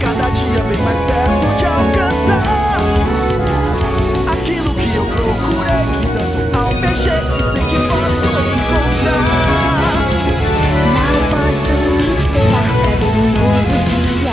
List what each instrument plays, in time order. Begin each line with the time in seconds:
Already playing: french horn section F#3 C#4, trumpet A4, cor anglais F#5
0.00 double bass section A1, bassoon A3, clarinet C#4, viola section C#4, violin section F#4 C#6, flute section F#5
0.14 double bass section A1, cello section A2, bassoon A3, clarinet C#4, viola section C#4, trumpet F#4, violin section F#4 C#6, flute section F#5, cor anglais A5
0.31 double bass section A1, cello section A2, bassoon A3, clarinet C#4, viola section C#4, violin section F#4 C#6, flute section F#5
0.46 double bass section A1, cello section A2, bassoon A3, clarinet C#4, viola section C#4, violin section F#4 C#6, trumpet A4, cor anglais F#5, flute section F#5
0.62 double bass section A1, cello section A2, bassoon A3, clarinet C#4, viola section C#4, violin section F#4 C#6, flute section F#5
0.76 double bass section G#1, cello section G#2, french horn section F3 C#4, bassoon G#3, viola section G#3, violin section F4 C#6, trumpet B4, flute section F5, cor anglais G#5
0.81 clarinet C#4
1.26 double bass section G#1, cello section G#2, viola section G#3, violin section F4, trumpet C#5
1.42 double bass section G#1, cello section G#2, viola section G#3, violin section D4, trumpet D5
1.74 double bass section F#1, cello section F#2, bassoon A3, french horn section A3, viola section A3, violin section F#4, trumpet C#5, flute section F#5
2.07 trumpet B4, cor anglais A5
2.23 double bass section F#1, cello section F#2, viola section A3, violin section F#4
2.40 double bass section F#1, cello section F#2, viola section A3, violin section E4, trumpet A4, cor anglais F#5
2.72 double bass section E1, cello section E2, bassoon G#3, viola section G#3, french horn section G#3 C#4, clarinet C#4, violin section G#4 C#6, trumpet G#4, flute section G#5
3.03 cello section D2, double bass section D2, bassoon B3, french horn section B3 F#4, viola section B3, clarinet F#4, violin section F#4 B5, trumpet A4, cor anglais F#5, flute section F#5
3.38 cello section C#2, double bass section C#2, bassoon B3, clarinet D4, viola section D4, french horn section F4, violin section F4 B5, trumpet G#4, flute section F5, cor anglais F5
3.72 double bass section F#1, cello section F#2, french horn section A3 F#4, bassoon A3, clarinet C#4, viola section C#4, violin section F#4 A5, trumpet G#4, cor anglais C#5, flute section F#5
4.07 bassoon A3, clarinet C#4, viola section C#4, trumpet F#4, violin section F#4 A5, flute section F#5
4.76 double bass section F#1, cello section F#2, french horn section F#3 C#4, bassoon F#3, clarinet A#3, viola section C#4 F#4, violin section F#4 C#5 A#5, cor anglais F#5, flute section F#6
4.92 double bass section F#1, cello section F#2, bassoon A#3, viola section C#4 F#4, violin section F#4 C#5
5.08 double bass section F#1, cello section F#2, bassoon G#3, viola section C#4 F#4, violin section F#4 C#5 B5, cor anglais F5, flute section D#6
5.23 double bass section F#1, cello section F#2, viola section C#4 F#4, violin section F#4 C#5, flute section F6
5.38 double bass section F#1, cello section F#2, bassoon F#3, clarinet C#4, viola section C#4 F#4, violin section F#4 C#5 A#5, cor anglais D#5, flute section F#6
5.55 double bass section F#1, cello section F#2, viola section C#4 F#4, violin section F#4 C#5, cor anglais C#5
5.71 double bass section A#1, cello section A#2, bassoon F#3, viola section C#4 F#4, violin section F#4 C#5 G#5, cor anglais C#5
5.86 double bass section A#1, cello section A#2, bassoon G#3, viola section C#4 F#4, violin section F#4 C#5
6.03 double bass section A#1, cello section A#2, bassoon A#3, viola section C#4 F#4, clarinet D#4, violin section F#4 C#5 F#5, cor anglais F#5, flute section F#6
6.18 double bass section A#1, cello section A#2, clarinet C#4, viola section C#4 F#4, violin section F#4 C#5
6.34 double bass section A#1, cello section A#2, viola section C#4 F#4, clarinet D#4, violin section F#4 C#5, flute section F#6
6.49 double bass section A#1, cello section A#2, viola section C#4 F#4, clarinet C#4, violin section F#4 C#5
6.65 double bass section B1, cello section B2, bassoon F#3, french horn section F#3 B3, viola section B3 F#4, clarinet B3, violin section B4 D#5 D#6, cor anglais F#5, flute section F#6
6.81 double bass section B1, cello section B2, bassoon F3, viola section B3 F#4, violin section B4 D#5
6.97 double bass section B1, cello section B2, bassoon D#3, viola section B3 F#4, violin section B4 D#5 F#6, cor anglais F5
7.12 double bass section B1, cello section B2, viola section B3 F#4, violin section B4 D#5, cor anglais D#5
7.28 double bass section B1, cello section B2, bassoon G#3, viola section B3 F#4, violin section B4 D#5 F6, cor anglais C#5, flute section D#6
7.43 double bass section B1, cello section B2, viola section B3 F#4, violin section B4 D#5
7.59 double bass section D#2, cello section D#3, viola section B3 F#4, clarinet B3, violin section B4 D#5 D#6, cor anglais B4, flute section D#6
7.73 double bass section D#2, cello section D#3, viola section B3 F#4, violin section B4 D#5, cor anglais D#5
7.91 double bass section D#2, cello section D#3, bassoon F#3, viola section B3 F#4, violin section B4 D#5 B5, flute section F#6
8.06 double bass section D#2, cello section D#3, bassoon B3, viola section B3 F#4, violin section B4 D#5
8.21 double bass section D#2, cello section D#3, bassoon A#3, viola section B3 F#4, violin section B4 D#5 C#6
8.36 double bass section D#2, cello section D#3, bassoon G#3, viola section B3 F#4, violin section B4 D#5
8.52 double bass section B1, cello section B2, viola section G#3 G#4, french horn section G#3 B3, clarinet B3, violin section B4 G#5 D6, cor anglais G#5, flute section G#6
8.67 double bass section B1, cello section B2, viola section G#3 G#4, clarinet E4, violin section B4 G#5
8.83 double bass section B1, cello section B2, viola section G#3 G#4, bassoon B3, clarinet D4, violin section B4 G#5, cor anglais F#5
8.97 double bass section B1, cello section B2, viola section G#3 G#4, clarinet C#4, violin section B4 G#5 E6
9.12 viola section G#3 G#4, bassoon B3, violin section B4 G#5 D6, flute section G#6
9.16 double bass section B1, cello section B2, clarinet B3
9.29 double bass section B1, cello section B2, bassoon F#3, viola section G#3 G#4, violin section B4 G#5
9.45 double bass section C#2, timpani C#3, cello section C#3, french horn section F3 C#4, viola section G#3 F4, bassoon G#3, clarinet C#4, violin section G#4 G#5 C#6, cor anglais F5, flute section G#6
9.62 double bass section C#2, cello section C#3, viola section G#3 F4, violin section G#4 G#5, cor anglais F5
9.76 double bass section C#2, cello section C#3, viola section G#3 F4, bassoon G#3, violin section G#4 G#5 B5, cor anglais G#5, flute section F6
9.92 double bass section C#2, cello section C#3, viola section G#3 F4, violin section G#4 G#5 C#6
10.08 double bass section C#2, cello section C#3, bassoon F3, viola section G#3 F4, violin section G#4 G#5, cor anglais G#5
10.24 double bass section C#2, cello section C#3, viola section G#3 F4, violin section G#4 G#5
10.40 double bass section D2, cello section D3, french horn section F#3 D4, viola section F#3 F#4, bassoon A3, clarinet D4, violin section A4 D5 A5, cor anglais F#5, flute section F#6
10.55 bassoon G#3
10.71 bassoon F#3, clarinet D4, viola section E4, cor anglais E5, violin section B5, flute section F#6
10.86 cor anglais D5
11.03 double bass section B1, cello section B2, french horn section G#3, viola section G#3 D4, bassoon B3, violin section B4 D5 A5, flute section G#6
11.21 viola section E4, violin section G#5
11.36 double bass section C#2, cello section C#3, timpani C#3, viola section F#3 F#4, bassoon A3, french horn section A3 F#4, clarinet F#4, violin section A4 C#5, cor anglais C#5, flute section A6
11.71 cor anglais A4
11.88 cor anglais B4
12.01 timpani C#3, viola section G#3 F4, french horn section G#3 F4, bassoon C#4, clarinet F4, violin section G#4 C#5, cor anglais C#5, flute section G#6
12.11 timpani C#3
12.17 timpani C#3, cor anglais D5
12.26 timpani C#3
12.35 double bass section A1, timpani F#2, cello section A2, french horn section A3, violin section A4, viola section A4, flute section A5
12.67 double bass section B1, cello section B2, french horn section B3, violin section B4, viola section B4, flute section B5
13.00 double bass section A1, cello section A2, french horn section A3, violin section A4, viola section A4, flute section A5
13.32 double bass section G#1, cello section G#2, french horn section G#3, violin section G#4, viola section G#4, flute section G#5
13.64 double bass section F1, cello section F2, french horn section F3, violin section F4, viola section F4, flute section F5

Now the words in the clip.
cada dia bem mais perto de alcançar Aquilo que eu procurei, que tanto almejei E sei que posso encontrar. Mal posso esperar pra ver um novo dia